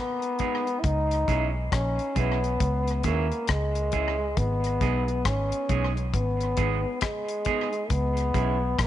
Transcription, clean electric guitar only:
0, 0, Header, 1, 3, 480
1, 0, Start_track
1, 0, Key_signature, 5, "minor"
1, 0, Tempo, 882353
1, 456, Time_signature, 4, 2, 24, 8
1, 4820, End_track
2, 0, Start_track
2, 0, Title_t, "Clean electric guitar"
2, 0, Program_c, 0, 27
2, 214, Note_on_c, 0, 56, 74
2, 218, Note_on_c, 0, 59, 80
2, 219, Note_on_c, 0, 63, 86
2, 220, Note_on_c, 0, 68, 81
2, 335, Note_off_c, 0, 56, 0
2, 336, Note_off_c, 0, 59, 0
2, 337, Note_off_c, 0, 63, 0
2, 338, Note_off_c, 0, 68, 0
2, 694, Note_on_c, 0, 56, 69
2, 696, Note_on_c, 0, 61, 80
2, 697, Note_on_c, 0, 64, 77
2, 700, Note_on_c, 0, 68, 82
2, 815, Note_off_c, 0, 56, 0
2, 816, Note_off_c, 0, 61, 0
2, 816, Note_off_c, 0, 64, 0
2, 818, Note_off_c, 0, 68, 0
2, 1170, Note_on_c, 0, 56, 69
2, 1173, Note_on_c, 0, 61, 80
2, 1176, Note_on_c, 0, 64, 78
2, 1177, Note_on_c, 0, 68, 80
2, 1293, Note_off_c, 0, 56, 0
2, 1294, Note_off_c, 0, 61, 0
2, 1296, Note_off_c, 0, 64, 0
2, 1296, Note_off_c, 0, 68, 0
2, 1655, Note_on_c, 0, 56, 74
2, 1657, Note_on_c, 0, 61, 85
2, 1657, Note_on_c, 0, 64, 79
2, 1659, Note_on_c, 0, 68, 84
2, 1776, Note_off_c, 0, 56, 0
2, 1776, Note_off_c, 0, 61, 0
2, 1777, Note_off_c, 0, 64, 0
2, 1778, Note_off_c, 0, 68, 0
2, 2135, Note_on_c, 0, 56, 73
2, 2138, Note_on_c, 0, 61, 72
2, 2139, Note_on_c, 0, 64, 82
2, 2140, Note_on_c, 0, 68, 92
2, 2256, Note_off_c, 0, 56, 0
2, 2257, Note_off_c, 0, 61, 0
2, 2258, Note_off_c, 0, 64, 0
2, 2258, Note_off_c, 0, 68, 0
2, 2618, Note_on_c, 0, 56, 76
2, 2620, Note_on_c, 0, 59, 82
2, 2621, Note_on_c, 0, 63, 83
2, 2623, Note_on_c, 0, 68, 89
2, 2737, Note_off_c, 0, 56, 0
2, 2738, Note_off_c, 0, 59, 0
2, 2739, Note_off_c, 0, 63, 0
2, 2740, Note_off_c, 0, 68, 0
2, 3095, Note_on_c, 0, 56, 71
2, 3098, Note_on_c, 0, 59, 80
2, 3100, Note_on_c, 0, 63, 82
2, 3100, Note_on_c, 0, 68, 79
2, 3216, Note_off_c, 0, 56, 0
2, 3218, Note_off_c, 0, 59, 0
2, 3219, Note_off_c, 0, 63, 0
2, 3219, Note_off_c, 0, 68, 0
2, 3575, Note_on_c, 0, 56, 74
2, 3576, Note_on_c, 0, 59, 83
2, 3580, Note_on_c, 0, 63, 88
2, 3580, Note_on_c, 0, 68, 88
2, 3697, Note_off_c, 0, 56, 0
2, 3697, Note_off_c, 0, 59, 0
2, 3699, Note_off_c, 0, 63, 0
2, 3699, Note_off_c, 0, 68, 0
2, 4057, Note_on_c, 0, 56, 67
2, 4059, Note_on_c, 0, 59, 79
2, 4061, Note_on_c, 0, 63, 81
2, 4062, Note_on_c, 0, 68, 89
2, 4178, Note_off_c, 0, 56, 0
2, 4179, Note_off_c, 0, 59, 0
2, 4180, Note_off_c, 0, 63, 0
2, 4180, Note_off_c, 0, 68, 0
2, 4537, Note_on_c, 0, 56, 74
2, 4539, Note_on_c, 0, 61, 80
2, 4540, Note_on_c, 0, 64, 82
2, 4542, Note_on_c, 0, 68, 87
2, 4658, Note_off_c, 0, 56, 0
2, 4659, Note_off_c, 0, 61, 0
2, 4660, Note_off_c, 0, 64, 0
2, 4661, Note_off_c, 0, 68, 0
2, 4820, End_track
3, 0, Start_track
3, 0, Title_t, "Muted clean electric guitar strokes"
3, 363, Note_on_c, 9, 29, 41
3, 418, Note_off_c, 9, 29, 0
3, 4206, Note_on_c, 9, 29, 50
3, 4260, Note_off_c, 9, 29, 0
3, 4820, End_track
0, 0, End_of_file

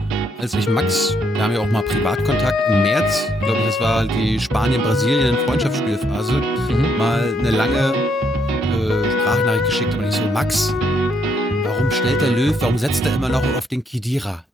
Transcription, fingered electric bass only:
0, 0, Header, 1, 2, 480
1, 0, Start_track
1, 0, Key_signature, 4, "minor"
1, 0, Tempo, 549451
1, 91, Time_signature, 4, 2, 24, 8
1, 11877, End_track
2, 0, Start_track
2, 0, Title_t, "Fingered electric bass"
2, 0, Program_c, 0, 33
2, 0, Note_on_c, 0, 32, 96
2, 194, Note_off_c, 0, 32, 0
2, 464, Note_on_c, 0, 44, 91
2, 542, Note_off_c, 0, 44, 0
2, 710, Note_on_c, 0, 42, 83
2, 785, Note_off_c, 0, 42, 0
2, 953, Note_on_c, 0, 32, 85
2, 1028, Note_off_c, 0, 32, 0
2, 1061, Note_on_c, 0, 44, 96
2, 1226, Note_off_c, 0, 44, 0
2, 1427, Note_on_c, 0, 44, 78
2, 1504, Note_off_c, 0, 44, 0
2, 1667, Note_on_c, 0, 32, 85
2, 1744, Note_off_c, 0, 32, 0
2, 1907, Note_on_c, 0, 32, 85
2, 1984, Note_off_c, 0, 32, 0
2, 2020, Note_on_c, 0, 32, 109
2, 2186, Note_off_c, 0, 32, 0
2, 2388, Note_on_c, 0, 44, 95
2, 2465, Note_off_c, 0, 44, 0
2, 2629, Note_on_c, 0, 32, 89
2, 2705, Note_off_c, 0, 32, 0
2, 2868, Note_on_c, 0, 32, 107
2, 2945, Note_off_c, 0, 32, 0
2, 2980, Note_on_c, 0, 44, 98
2, 3146, Note_off_c, 0, 44, 0
2, 3346, Note_on_c, 0, 32, 86
2, 3423, Note_off_c, 0, 32, 0
2, 3463, Note_on_c, 0, 32, 90
2, 3628, Note_off_c, 0, 32, 0
2, 3695, Note_on_c, 0, 35, 80
2, 3863, Note_off_c, 0, 35, 0
2, 3940, Note_on_c, 0, 37, 108
2, 4105, Note_off_c, 0, 37, 0
2, 4309, Note_on_c, 0, 49, 86
2, 4384, Note_off_c, 0, 49, 0
2, 4548, Note_on_c, 0, 37, 79
2, 4624, Note_off_c, 0, 37, 0
2, 4789, Note_on_c, 0, 37, 103
2, 4864, Note_off_c, 0, 37, 0
2, 4901, Note_on_c, 0, 49, 97
2, 5066, Note_off_c, 0, 49, 0
2, 5267, Note_on_c, 0, 37, 81
2, 5343, Note_off_c, 0, 37, 0
2, 5507, Note_on_c, 0, 37, 98
2, 5582, Note_off_c, 0, 37, 0
2, 5747, Note_on_c, 0, 35, 85
2, 5822, Note_off_c, 0, 35, 0
2, 5857, Note_on_c, 0, 37, 110
2, 6022, Note_off_c, 0, 37, 0
2, 6224, Note_on_c, 0, 49, 93
2, 6300, Note_off_c, 0, 49, 0
2, 6465, Note_on_c, 0, 37, 77
2, 6541, Note_off_c, 0, 37, 0
2, 6702, Note_on_c, 0, 37, 83
2, 6779, Note_off_c, 0, 37, 0
2, 6813, Note_on_c, 0, 49, 102
2, 6979, Note_off_c, 0, 49, 0
2, 7183, Note_on_c, 0, 37, 83
2, 7259, Note_off_c, 0, 37, 0
2, 7297, Note_on_c, 0, 37, 90
2, 7462, Note_off_c, 0, 37, 0
2, 7539, Note_on_c, 0, 30, 82
2, 7774, Note_off_c, 0, 30, 0
2, 7774, Note_on_c, 0, 32, 111
2, 7939, Note_off_c, 0, 32, 0
2, 8139, Note_on_c, 0, 44, 98
2, 8216, Note_off_c, 0, 44, 0
2, 8384, Note_on_c, 0, 32, 87
2, 8459, Note_off_c, 0, 32, 0
2, 8616, Note_on_c, 0, 32, 99
2, 8694, Note_off_c, 0, 32, 0
2, 8726, Note_on_c, 0, 44, 99
2, 8894, Note_off_c, 0, 44, 0
2, 9095, Note_on_c, 0, 32, 88
2, 9173, Note_off_c, 0, 32, 0
2, 9205, Note_on_c, 0, 32, 73
2, 9374, Note_off_c, 0, 32, 0
2, 9444, Note_on_c, 0, 30, 89
2, 9681, Note_off_c, 0, 30, 0
2, 9681, Note_on_c, 0, 32, 106
2, 9851, Note_off_c, 0, 32, 0
2, 10052, Note_on_c, 0, 44, 93
2, 10132, Note_off_c, 0, 44, 0
2, 10291, Note_on_c, 0, 32, 84
2, 10371, Note_off_c, 0, 32, 0
2, 10534, Note_on_c, 0, 32, 90
2, 10613, Note_off_c, 0, 32, 0
2, 10645, Note_on_c, 0, 44, 90
2, 10735, Note_off_c, 0, 44, 0
2, 10887, Note_on_c, 0, 32, 104
2, 10976, Note_off_c, 0, 32, 0
2, 11019, Note_on_c, 0, 32, 75
2, 11096, Note_off_c, 0, 32, 0
2, 11261, Note_on_c, 0, 30, 90
2, 11338, Note_off_c, 0, 30, 0
2, 11374, Note_on_c, 0, 32, 81
2, 11461, Note_off_c, 0, 32, 0
2, 11503, Note_on_c, 0, 35, 80
2, 11580, Note_off_c, 0, 35, 0
2, 11615, Note_on_c, 0, 37, 93
2, 11781, Note_off_c, 0, 37, 0
2, 11877, End_track
0, 0, End_of_file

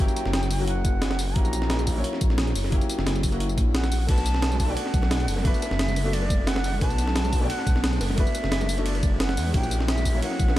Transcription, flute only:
0, 0, Header, 1, 2, 480
1, 0, Start_track
1, 0, Time_signature, 4, 2, 24, 8
1, 0, Key_signature, 2, "minor"
1, 0, Tempo, 340909
1, 14908, End_track
2, 0, Start_track
2, 0, Title_t, "Flute"
2, 0, Program_c, 0, 73
2, 0, Note_on_c, 0, 79, 108
2, 955, Note_on_c, 0, 78, 96
2, 977, Note_off_c, 0, 79, 0
2, 1914, Note_on_c, 0, 82, 99
2, 1935, Note_off_c, 0, 78, 0
2, 2875, Note_off_c, 0, 82, 0
2, 5280, Note_on_c, 0, 78, 106
2, 5725, Note_off_c, 0, 78, 0
2, 5759, Note_on_c, 0, 81, 124
2, 6617, Note_on_c, 0, 79, 85
2, 6638, Note_off_c, 0, 81, 0
2, 6715, Note_on_c, 0, 78, 110
2, 6736, Note_off_c, 0, 79, 0
2, 7679, Note_on_c, 0, 76, 111
2, 7700, Note_off_c, 0, 78, 0
2, 8635, Note_on_c, 0, 74, 101
2, 8656, Note_off_c, 0, 76, 0
2, 9114, Note_on_c, 0, 78, 108
2, 9135, Note_off_c, 0, 74, 0
2, 9582, Note_off_c, 0, 78, 0
2, 9591, Note_on_c, 0, 81, 121
2, 10555, Note_on_c, 0, 78, 111
2, 10576, Note_off_c, 0, 81, 0
2, 11140, Note_off_c, 0, 78, 0
2, 11514, Note_on_c, 0, 76, 110
2, 12478, Note_on_c, 0, 74, 95
2, 12499, Note_off_c, 0, 76, 0
2, 12956, Note_off_c, 0, 74, 0
2, 12963, Note_on_c, 0, 78, 101
2, 13406, Note_off_c, 0, 78, 0
2, 13441, Note_on_c, 0, 79, 111
2, 13885, Note_off_c, 0, 79, 0
2, 13921, Note_on_c, 0, 76, 99
2, 14365, Note_off_c, 0, 76, 0
2, 14397, Note_on_c, 0, 78, 103
2, 14908, Note_off_c, 0, 78, 0
2, 14908, End_track
0, 0, End_of_file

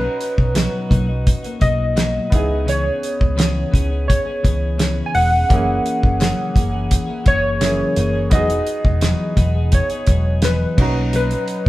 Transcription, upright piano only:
0, 0, Header, 1, 2, 480
1, 0, Start_track
1, 0, Tempo, 705219
1, 1823, Time_signature, 4, 2, 24, 8
1, 7954, End_track
2, 0, Start_track
2, 0, Title_t, "Upright piano"
2, 0, Program_c, 0, 0
2, 0, Control_c, 0, 64, 127
2, 0, Note_on_c, 0, 61, 65
2, 0, Note_on_c, 0, 63, 58
2, 0, Note_on_c, 0, 66, 64
2, 0, Note_on_c, 0, 82, 77
2, 1545, Note_off_c, 0, 61, 0
2, 1554, Note_off_c, 0, 63, 0
2, 1557, Note_off_c, 0, 66, 0
2, 1562, Note_off_c, 0, 82, 0
2, 1566, Note_on_c, 0, 59, 65
2, 1578, Note_on_c, 0, 63, 60
2, 1588, Note_on_c, 0, 64, 55
2, 1592, Control_c, 0, 64, 0
2, 1600, Note_on_c, 0, 68, 74
2, 1717, Control_c, 0, 64, 127
2, 3467, Note_off_c, 0, 59, 0
2, 3474, Note_off_c, 0, 63, 0
2, 3478, Note_off_c, 0, 64, 0
2, 3484, Note_off_c, 0, 68, 0
2, 3739, Note_on_c, 0, 58, 73
2, 3751, Control_c, 0, 64, 0
2, 3752, Note_on_c, 0, 61, 65
2, 3762, Note_on_c, 0, 64, 66
2, 3768, Note_on_c, 0, 68, 73
2, 3873, Control_c, 0, 64, 127
2, 5154, Note_off_c, 0, 58, 0
2, 5160, Note_off_c, 0, 61, 0
2, 5165, Note_off_c, 0, 64, 0
2, 5169, Note_off_c, 0, 68, 0
2, 5179, Note_on_c, 0, 58, 48
2, 5186, Note_on_c, 0, 61, 42
2, 5190, Note_on_c, 0, 64, 46
2, 5196, Note_on_c, 0, 68, 61
2, 5650, Note_on_c, 0, 59, 72
2, 5661, Note_off_c, 0, 58, 0
2, 5662, Note_on_c, 0, 63, 69
2, 5664, Note_off_c, 0, 61, 0
2, 5667, Note_off_c, 0, 64, 0
2, 5670, Note_off_c, 0, 68, 0
2, 5672, Control_c, 0, 64, 0
2, 5675, Note_on_c, 0, 66, 66
2, 5683, Note_on_c, 0, 68, 82
2, 5793, Control_c, 0, 64, 127
2, 7310, Note_off_c, 0, 59, 0
2, 7316, Note_off_c, 0, 63, 0
2, 7322, Note_off_c, 0, 66, 0
2, 7326, Note_off_c, 0, 68, 0
2, 7331, Note_on_c, 0, 61, 66
2, 7341, Note_on_c, 0, 63, 63
2, 7350, Note_on_c, 0, 66, 68
2, 7351, Control_c, 0, 64, 0
2, 7363, Note_on_c, 0, 82, 73
2, 7452, Control_c, 0, 64, 127
2, 7954, Note_off_c, 0, 61, 0
2, 7954, Note_off_c, 0, 63, 0
2, 7954, Note_off_c, 0, 66, 0
2, 7954, Note_off_c, 0, 82, 0
2, 7954, End_track
0, 0, End_of_file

